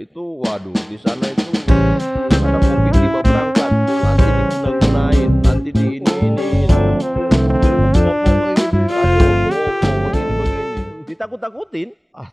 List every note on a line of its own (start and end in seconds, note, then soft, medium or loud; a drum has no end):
0.44 snare medium
0.75 snare medium
1.06 snare medium
1.22 snare medium
1.38 snare medium
1.53 snare medium
1.68 1.91 A1 loud
1.68 1.98 C#3 medium
1.68 1.99 E3 medium
1.68 1.99 G3 medium
1.68 2.00 C#4 medium
1.68 1.89 C#4 medium
1.68 1.90 G4 medium
1.68 1.99 C5 medium
1.68 1.90 C5 medium
1.68 kick loud
1.68 crash medium
1.98 2.30 C4 medium
1.98 muted clean electric guitar stroke soft
1.98 closed hi-hat medium
2.15 2.32 C#4 medium
2.15 2.32 G4 medium
2.15 2.32 C5 medium
2.15 muted fingered electric bass stroke soft
2.30 2.54 C#2 medium
2.30 2.92 C#3 medium
2.30 2.92 E3 medium
2.30 2.92 G3 medium
2.30 2.37 C4 medium
2.30 2.92 C5 medium
2.30 snare loud
2.30 clap medium
2.30 closed hi-hat medium
2.45 2.93 C#4 medium
2.45 muted clean electric guitar stroke soft
2.62 2.83 C#4 medium
2.62 2.78 G4 medium
2.62 2.77 C5 medium
2.62 kick medium
2.62 closed hi-hat medium
2.78 2.89 A1 medium
2.78 muted clean electric guitar stroke soft
2.92 3.05 G2 medium
2.92 3.15 C#4 medium
2.92 3.23 E4 loud
2.92 3.10 G4 medium
2.92 3.09 C5 medium
2.92 kick loud
2.92 closed hi-hat medium
3.10 muted clean electric guitar stroke soft
3.24 3.36 A2 medium
3.24 3.57 C4 loud
3.24 3.41 C#4 medium
3.24 3.41 G4 medium
3.24 3.39 C5 medium
3.24 kick medium
3.24 closed hi-hat medium
3.41 muted clean electric guitar stroke soft
3.55 4.17 C#4 medium
3.55 muted clean electric guitar stroke soft
3.55 snare loud
3.55 clap medium
3.55 closed hi-hat medium
3.71 3.83 A2 loud
3.71 muted clean electric guitar stroke soft
3.87 4.08 C#4 medium
3.87 4.03 G4 medium
3.87 4.02 C#5 medium
3.87 open hi-hat medium
4.03 4.19 G1 medium
4.03 muted clean electric guitar stroke medium
4.18 4.42 A1 medium
4.18 4.49 C#3 medium
4.18 4.49 E3 medium
4.18 4.49 G3 medium
4.18 4.39 C#4 medium
4.18 4.67 C#4 loud
4.18 4.40 G4 medium
4.18 4.50 C5 medium
4.18 4.40 C5 medium
4.18 kick loud
4.18 closed hi-hat medium
4.50 muted clean electric guitar stroke soft
4.50 closed hi-hat medium
4.65 5.59 C4 medium
4.65 4.83 C#4 soft
4.65 4.82 G4 soft
4.65 4.82 C5 medium
4.65 muted fingered electric bass stroke medium
4.81 5.04 A1 medium
4.81 5.42 C#3 medium
4.81 5.42 E3 medium
4.81 5.42 G3 medium
4.81 4.88 B3 medium
4.81 snare loud
4.81 clap medium
4.81 closed hi-hat medium
4.89 5.46 C4 medium
4.97 muted clean electric guitar stroke medium
5.12 5.34 C#4 medium
5.12 5.29 G4 medium
5.12 5.28 C5 medium
5.12 kick medium
5.12 closed hi-hat medium
5.28 5.40 C2 medium
5.28 muted clean electric guitar stroke soft
5.44 5.56 A1 loud
5.44 5.65 C#4 medium
5.44 5.60 G4 medium
5.44 5.59 C5 medium
5.44 kick medium
5.44 closed hi-hat medium
5.60 muted clean electric guitar stroke medium
5.75 5.86 A2 medium
5.75 5.92 C#4 medium
5.75 5.91 G4 medium
5.75 5.90 C5 medium
5.75 closed hi-hat medium
5.91 muted clean electric guitar stroke soft
6.06 6.36 A4 medium
6.06 muted clean electric guitar stroke soft
6.06 snare loud
6.06 clap loud
6.06 closed hi-hat medium
6.22 6.33 A2 loud
6.22 muted clean electric guitar stroke soft
6.37 6.59 C#4 medium
6.37 6.54 G4 medium
6.37 6.67 C#5 medium
6.37 6.53 C#5 medium
6.37 open hi-hat medium
6.53 6.64 F#1 medium
6.53 muted clean electric guitar stroke soft
6.68 6.92 G1 loud
6.68 6.99 D3 medium
6.68 6.99 F3 medium
6.68 7.00 A3 medium
6.68 7.00 C4 medium
6.68 7.03 D4 medium
6.68 6.90 F4 medium
6.68 6.91 A4 medium
6.68 6.91 C5 medium
6.68 kick loud
6.68 closed hi-hat loud
7.00 7.48 C4 medium
7.00 muted clean electric guitar stroke soft
7.00 closed hi-hat medium
7.16 7.33 F4 soft
7.16 7.33 A4 medium
7.16 7.32 C5 medium
7.16 muted fingered electric bass stroke medium
7.31 7.54 C2 medium
7.31 7.92 D3 medium
7.31 7.93 F3 medium
7.31 7.93 A3 medium
7.31 7.93 C4 medium
7.31 snare loud
7.31 clap medium
7.31 closed hi-hat medium
7.47 7.97 C4 medium
7.47 muted clean electric guitar stroke soft
7.62 7.84 F4 medium
7.62 7.79 A4 medium
7.62 7.77 C5 medium
7.62 kick medium
7.62 closed hi-hat medium
7.79 7.90 G1 loud
7.79 muted clean electric guitar stroke soft
7.94 8.06 F2 loud
7.94 8.59 D4 loud
7.94 8.15 F4 medium
7.94 8.10 A4 medium
7.94 8.08 C5 medium
7.94 kick medium
7.94 closed hi-hat medium
8.10 muted clean electric guitar stroke soft
8.26 8.37 G2 loud
8.26 8.42 F4 medium
8.26 8.41 A4 medium
8.26 8.40 C5 medium
8.26 kick medium
8.26 closed hi-hat medium
8.41 muted clean electric guitar stroke medium
8.57 8.72 E4 medium
8.57 muted clean electric guitar stroke soft
8.57 snare loud
8.57 clap loud
8.57 closed hi-hat medium
8.73 8.84 G2 medium
8.73 8.90 E4 medium
8.73 muted clean electric guitar stroke medium
8.88 9.53 F4 loud
8.88 9.04 F4 medium
8.88 9.04 A4 medium
8.88 9.03 D5 medium
8.88 open hi-hat medium
9.04 9.20 F1 medium
9.04 9.18 F4 medium
9.04 9.19 A4 medium
9.04 9.20 C5 medium
9.19 9.43 G1 loud
9.19 9.50 D3 medium
9.19 9.50 F3 medium
9.19 9.50 A3 medium
9.19 9.51 C4 medium
9.19 9.41 F4 loud
9.19 9.41 A4 medium
9.19 9.41 C5 loud
9.19 kick loud
9.19 closed hi-hat loud
9.51 10.15 G4 loud
9.51 muted clean electric guitar stroke soft
9.51 closed hi-hat medium
9.66 9.84 F4 medium
9.66 9.83 A4 medium
9.66 9.83 C5 medium
9.66 muted fingered electric bass stroke medium
9.82 10.05 G1 medium
9.82 10.43 D3 medium
9.82 10.43 F3 medium
9.82 10.44 A3 medium
9.82 10.44 C4 medium
9.82 snare loud
9.82 clap medium
9.82 closed hi-hat medium
9.98 muted clean electric guitar stroke medium
10.13 10.35 F4 medium
10.13 11.39 A4 loud
10.13 10.29 A4 medium
10.13 10.28 C5 medium
10.13 kick medium
10.13 closed hi-hat medium
10.29 10.46 A1 medium
10.29 muted clean electric guitar stroke medium
10.45 10.57 G1 loud
10.45 10.66 F4 medium
10.45 10.61 A4 medium
10.45 10.60 C5 medium
10.45 kick loud
10.45 closed hi-hat medium
10.61 muted clean electric guitar stroke medium
10.76 10.88 G2 loud
10.76 10.93 F4 medium
10.76 10.92 A4 medium
10.76 10.91 C5 medium
10.76 kick medium
10.76 closed hi-hat medium
10.92 muted clean electric guitar stroke soft
11.08 muted clean electric guitar stroke soft
11.08 snare loud
11.08 clap loud
11.08 closed hi-hat medium
11.23 11.35 G2 loud
11.23 muted clean electric guitar stroke soft
11.39 11.60 F4 medium
11.39 11.55 A4 medium
11.39 11.54 D5 medium
11.39 open hi-hat medium
11.54 11.66 F1 medium
11.54 muted clean electric guitar stroke soft